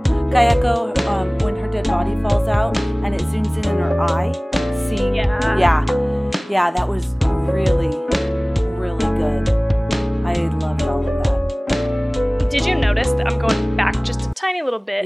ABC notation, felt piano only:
X:1
M:4/4
L:1/16
Q:"Swing 16ths" 1/4=67
K:C#m
V:1 name="Felt piano"
z c B2 c2 A4 c3 z3 | z =d c2 d2 B4 B2 z4 | z c B2 c2 A4 c3 z3 | z =d c2 d2 B4 B2 z4 |]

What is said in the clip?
Kayako, um, when her dead body falls out and it zooms in in her eye, seeing Yeah. yeah. Yeah, that was really, really good. I loved all of that. Did you notice that I'm going back just a tiny little bit?